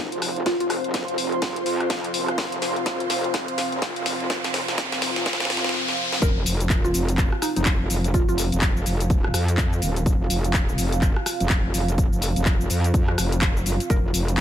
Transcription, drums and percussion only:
0.12 closed hi-hat
0.22 cross-stick, open hi-hat
0.36 closed hi-hat
0.46 kick, snare, closed hi-hat
0.60 closed hi-hat
0.70 cross-stick, open hi-hat
0.84 closed hi-hat
0.94 kick, snare, closed hi-hat
1.08 closed hi-hat
1.18 open hi-hat
1.32 closed hi-hat
1.42 kick, snare, closed hi-hat
1.56 closed hi-hat
1.66 open hi-hat
1.80 cross-stick, closed hi-hat
1.90 kick, snare, closed hi-hat
2.04 closed hi-hat
2.14 open hi-hat
2.28 cross-stick, closed hi-hat
2.38 kick, snare, closed hi-hat
2.52 closed hi-hat
2.62 snare, open hi-hat
2.76 closed hi-hat
2.86 kick, snare, closed hi-hat
3.00 closed hi-hat
3.10 snare, open hi-hat
3.24 closed hi-hat
3.34 kick, snare, closed hi-hat
3.48 closed hi-hat
3.58 snare, open hi-hat
3.72 closed hi-hat
3.82 kick, snare, closed hi-hat
3.96 closed hi-hat
4.06 snare, open hi-hat
4.20 closed hi-hat
4.30 kick, snare, closed hi-hat
4.44 snare, closed hi-hat
4.54 snare, open hi-hat
4.68 snare, closed hi-hat
4.78 kick, snare, closed hi-hat
4.92 snare, closed hi-hat
5.02 snare, open hi-hat
5.16 snare, closed hi-hat
5.26 kick, snare, closed hi-hat
5.33 snare
5.40 snare, closed hi-hat
5.45 snare
5.50 snare, open hi-hat
5.57 snare
5.64 snare, closed hi-hat
5.69 snare
5.74 snare
5.88 snare
6.12 snare
6.22 kick, closed hi-hat, shaker
6.46 open hi-hat, shaker
6.60 closed hi-hat, shaker
6.70 kick, clap, closed hi-hat, shaker
6.85 shaker
6.94 open hi-hat, shaker
7.09 closed hi-hat, shaker
7.18 kick, clap, closed hi-hat, shaker
7.32 cross-stick
7.42 cross-stick, open hi-hat, shaker
7.56 closed hi-hat, shaker
7.65 kick, clap, closed hi-hat, shaker
7.90 open hi-hat, shaker
8.04 closed hi-hat, shaker
8.14 kick, closed hi-hat, shaker
8.29 shaker
8.38 open hi-hat, shaker
8.52 closed hi-hat, shaker
8.61 kick, clap, closed hi-hat, shaker
8.77 shaker
8.86 open hi-hat, shaker
9.00 closed hi-hat, shaker
9.10 kick, closed hi-hat, shaker
9.24 cross-stick
9.34 cross-stick, open hi-hat, shaker
9.48 closed hi-hat, shaker
9.57 kick, clap, closed hi-hat, shaker
9.73 shaker
9.82 open hi-hat, shaker
9.96 closed hi-hat, shaker
10.06 kick, closed hi-hat, shaker
10.30 open hi-hat, shaker
10.44 closed hi-hat, shaker
10.54 kick, clap, closed hi-hat, shaker
10.69 shaker
10.78 open hi-hat, shaker
10.92 closed hi-hat, shaker
11.01 kick, clap, closed hi-hat, shaker
11.16 cross-stick
11.26 cross-stick, open hi-hat, shaker
11.40 closed hi-hat, shaker
11.49 kick, clap, closed hi-hat, shaker
11.74 open hi-hat, shaker
11.88 closed hi-hat, shaker
11.98 kick, closed hi-hat, shaker
12.13 shaker
12.22 open hi-hat, shaker
12.36 closed hi-hat, shaker
12.45 kick, clap, closed hi-hat, shaker
12.61 shaker
12.70 open hi-hat, shaker
12.84 closed hi-hat, shaker
12.94 kick, closed hi-hat, shaker
13.08 cross-stick
13.18 cross-stick, open hi-hat, shaker
13.32 closed hi-hat, shaker
13.41 kick, clap, closed hi-hat, shaker
13.57 shaker
13.66 open hi-hat, shaker
13.80 closed hi-hat, shaker
13.90 kick, closed hi-hat, shaker
14.14 open hi-hat, shaker
14.28 closed hi-hat, shaker
14.37 clap

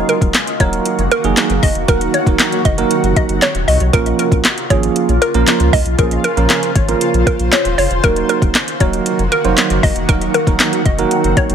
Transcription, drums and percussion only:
0.09 closed hi-hat
0.21 kick, closed hi-hat
0.34 snare, clap, closed hi-hat
0.47 closed hi-hat
0.60 kick, closed hi-hat
0.73 closed hi-hat
0.85 closed hi-hat
0.99 closed hi-hat
1.11 closed hi-hat
1.24 closed hi-hat
1.37 snare, clap, closed hi-hat
1.50 closed hi-hat
1.63 kick, open hi-hat
1.75 closed hi-hat
1.88 kick, closed hi-hat
2.01 closed hi-hat
2.14 closed hi-hat
2.26 kick, closed hi-hat
2.39 snare, clap, closed hi-hat
2.52 closed hi-hat
2.65 kick, closed hi-hat
2.78 closed hi-hat
2.91 closed hi-hat
3.04 closed hi-hat
3.16 kick, closed hi-hat
3.29 closed hi-hat
3.42 snare, clap, closed hi-hat
3.55 closed hi-hat
3.68 open hi-hat
3.80 closed hi-hat
3.93 kick, closed hi-hat
4.06 closed hi-hat
4.19 closed hi-hat
4.32 kick, closed hi-hat
4.45 snare, clap, closed hi-hat
4.58 closed hi-hat
4.70 kick, closed hi-hat
4.83 closed hi-hat
4.96 closed hi-hat
5.09 closed hi-hat
5.22 closed hi-hat
5.34 closed hi-hat
5.47 snare, clap, closed hi-hat
5.60 closed hi-hat
5.73 kick, open hi-hat
5.86 closed hi-hat
5.99 kick, closed hi-hat
6.11 closed hi-hat
6.24 closed hi-hat
6.37 closed hi-hat
6.50 snare, clap, closed hi-hat
6.63 closed hi-hat
6.75 kick, closed hi-hat
6.89 closed hi-hat
7.01 closed hi-hat
7.14 closed hi-hat
7.27 kick, closed hi-hat
7.40 closed hi-hat
7.52 snare, clap, closed hi-hat
7.65 closed hi-hat
7.78 open hi-hat
7.91 closed hi-hat
8.04 kick, closed hi-hat
8.16 closed hi-hat
8.29 closed hi-hat
8.42 kick, closed hi-hat
8.55 snare, clap, closed hi-hat
8.68 closed hi-hat
8.80 kick, closed hi-hat
8.93 closed hi-hat
9.06 closed hi-hat
9.19 closed hi-hat
9.32 closed hi-hat
9.45 closed hi-hat
9.58 snare, clap, closed hi-hat
9.70 closed hi-hat
9.83 kick, open hi-hat
9.96 closed hi-hat
10.09 kick, closed hi-hat
10.21 closed hi-hat
10.34 closed hi-hat
10.47 kick, closed hi-hat
10.60 snare, clap, closed hi-hat
10.73 closed hi-hat
10.86 kick, closed hi-hat
10.99 closed hi-hat
11.11 closed hi-hat
11.24 closed hi-hat
11.37 kick, closed hi-hat
11.50 closed hi-hat

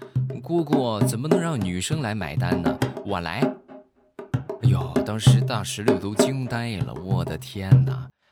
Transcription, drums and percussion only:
0.02 kendang slap
0.16 kendang low
0.30 kendang slap
0.58 kendang slap
0.73 kendang slap, kendang high
1.01 kendang slap, kendang high, kendang low
1.31 kendang slap, kendang high
1.47 kendang slap
1.61 kendang low
1.92 kendang slap, kendang low
2.21 kendang slap
2.37 kendang low
2.52 kendang high
2.66 kendang high
2.82 kendang low
2.97 kendang slap
3.42 kendang high
4.19 kendang slap
4.34 kendang low
4.49 kendang slap
4.65 kendang low
4.81 kendang slap
4.96 kendang high
5.27 kendang low
5.42 kendang slap
5.88 kendang high
6.19 kendang high
6.81 kendang low
6.96 kendang slap
7.11 kendang low
7.27 kendang slap
7.72 kendang low
7.87 kendang slap

